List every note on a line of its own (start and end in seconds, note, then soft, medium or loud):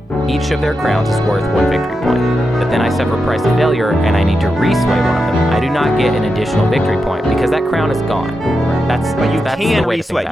0.10 0.80 D2 medium
0.10 0.80 D3 medium
0.10 0.80 A3 medium
0.10 0.80 C#4 medium
0.10 0.80 F#4 medium
0.10 0.81 F#4 medium
0.61 0.68 D4 medium
0.77 0.93 F#4 medium
0.82 1.51 A1 medium
0.82 1.51 A1 loud
0.82 1.51 A2 medium
0.82 1.50 D3 medium
0.82 1.51 A3 medium
0.82 1.51 C#4 medium
0.82 1.51 F#4 medium
0.82 1.52 F#4 medium
0.93 1.00 E4 medium
1.09 1.99 F#3 medium
1.09 1.99 A3 medium
1.09 1.16 D4 medium
1.24 1.31 B3 medium
1.41 1.55 C#4 medium
1.55 1.75 D2 medium
1.55 1.75 D3 medium
1.55 1.75 A3 medium
1.55 1.75 C#4 medium
1.55 1.75 D4 medium
1.55 1.72 D4 medium
1.55 1.75 F#4 medium
1.72 1.88 F#4 loud
1.89 2.04 E4 medium
2.00 2.70 B1 medium
2.00 2.70 B1 loud
2.00 2.69 B2 medium
2.00 2.69 D#3 medium
2.00 2.69 A3 medium
2.00 2.70 A3 medium
2.00 2.70 B3 medium
2.00 2.70 D#4 medium
2.00 2.71 F#4 medium
2.05 2.94 F#3 medium
2.05 2.94 A3 medium
2.05 2.11 D#4 loud
2.20 2.34 F#4 medium
2.37 2.43 C#4 medium
2.53 2.66 D#4 medium
2.68 3.39 D#3 medium
2.68 2.75 E4 medium
2.73 3.40 F#1 medium
2.73 3.40 F#1 loud
2.73 3.40 F#2 medium
2.73 3.40 A3 medium
2.73 3.40 B3 medium
2.73 3.40 D#4 loud
2.73 3.41 F#4 medium
2.85 2.91 D#4 medium
3.00 3.88 D#3 medium
3.00 3.88 F#3 medium
3.00 3.65 B3 medium
3.44 3.63 B1 medium
3.44 3.64 B1 medium
3.44 3.64 B2 medium
3.44 3.63 D#3 medium
3.44 3.63 A3 medium
3.44 3.64 A3 medium
3.44 3.64 B3 medium
3.44 3.64 D#4 medium
3.44 3.64 F#4 medium
3.44 3.51 G4 loud
3.59 3.77 F#4 medium
3.76 4.26 D4 medium
3.89 4.57 E2 loud
3.89 4.58 E2 medium
3.89 4.57 D3 medium
3.89 4.58 E3 medium
3.89 4.58 G3 medium
3.89 4.59 B3 medium
3.89 4.58 D4 medium
3.89 4.58 E4 medium
3.93 4.59 E4 medium
4.41 4.47 C#4 medium
4.55 4.69 D4 loud
4.60 5.29 B1 loud
4.60 5.29 B1 medium
4.60 5.29 B2 medium
4.60 5.28 D3 medium
4.60 5.29 G3 medium
4.60 5.30 B3 medium
4.60 5.29 D4 medium
4.60 5.29 E4 loud
4.64 5.30 E4 medium
4.70 4.86 E4 loud
4.87 5.77 B3 medium
4.87 5.33 D4 medium
4.87 4.94 G4 loud
5.03 5.10 F#4 loud
5.19 5.29 E4 medium
5.30 5.53 E2 loud
5.30 5.53 E2 medium
5.30 5.53 D3 medium
5.30 5.53 E3 medium
5.30 5.53 G3 medium
5.30 5.53 B3 medium
5.30 5.53 D4 medium
5.30 5.50 D4 medium
5.30 5.33 E4 medium
5.30 5.53 E4 medium
5.50 5.57 F#4 loud
5.67 5.81 E4 medium
5.79 6.49 A1 medium
5.79 6.49 A1 loud
5.79 6.49 A2 medium
5.79 6.48 D3 medium
5.79 6.48 F#3 medium
5.79 6.48 A3 medium
5.79 6.49 A3 medium
5.79 6.49 D4 medium
5.79 5.89 D4 medium
5.79 6.49 F#4 loud
5.83 6.73 F#3 medium
5.83 6.28 A3 medium
5.83 6.50 F#4 medium
5.99 6.13 C#4 medium
6.14 6.21 B3 medium
6.30 6.37 A3 medium
6.46 6.60 C#4 medium
6.51 6.72 A1 medium
6.51 6.72 A2 medium
6.51 6.72 D3 medium
6.51 6.72 F#3 medium
6.51 6.72 A3 medium
6.51 6.72 D4 medium
6.51 6.72 F#4 medium
6.51 6.73 F#4 medium
6.62 6.69 B3 medium
6.75 6.96 F#1 medium
6.75 6.96 F#2 medium
6.75 6.96 C#3 medium
6.75 7.70 C#3 medium
6.75 6.96 F#3 medium
6.75 7.70 F#3 medium
6.75 6.96 A3 medium
6.75 7.45 A3 medium
6.75 6.96 C#4 medium
6.75 6.96 F#4 medium
7.23 7.44 C#2 medium
7.23 7.45 C#2 medium
7.23 7.45 C#3 medium
7.23 7.45 F#3 medium
7.23 7.45 A3 medium
7.23 7.45 C#4 medium
7.23 7.45 F#4 medium
7.23 7.74 F#4 medium
7.23 7.45 F#4 medium
7.71 8.41 A1 medium
7.71 8.42 A1 medium
7.71 8.42 A2 medium
7.71 8.41 C#3 medium
7.71 8.42 G3 medium
7.71 8.42 A3 medium
7.71 8.42 C#4 medium
7.71 8.09 G4 medium
7.71 8.42 G4 medium
7.75 8.43 E4 medium
8.23 8.30 G4 medium
8.40 9.13 C#3 medium
8.40 8.55 A4 medium
8.44 9.13 E1 medium
8.44 9.14 E1 medium
8.44 9.14 E2 medium
8.44 9.13 G3 medium
8.44 9.14 A3 medium
8.44 9.14 C#4 medium
8.44 9.15 E4 medium
8.44 9.14 G4 medium
8.55 8.71 E4 medium
8.70 9.61 C#4 medium
8.70 8.78 F#4 medium
8.87 8.94 G4 medium
9.04 9.10 A4 medium
9.17 9.37 A1 medium
9.17 9.38 A2 medium
9.17 9.37 C#3 medium
9.17 9.37 G3 medium
9.17 9.37 A3 medium
9.17 9.37 C#4 medium
9.17 9.37 E4 medium
9.17 9.41 F#4 medium
9.17 9.37 G4 medium
9.62 9.84 E2 medium
9.62 9.84 D3 medium
9.62 9.84 E3 medium
9.62 9.84 G#3 medium
9.62 9.84 B3 medium
9.62 9.84 D4 medium
9.62 9.84 E4 medium
9.67 9.84 E4 medium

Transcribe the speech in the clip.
each of their crowns is worth one victory point. But then I suffer price of failure and I need to resway one of them. I do not get an additional victory point because that crown is gone. Right. That's but you that's can resway.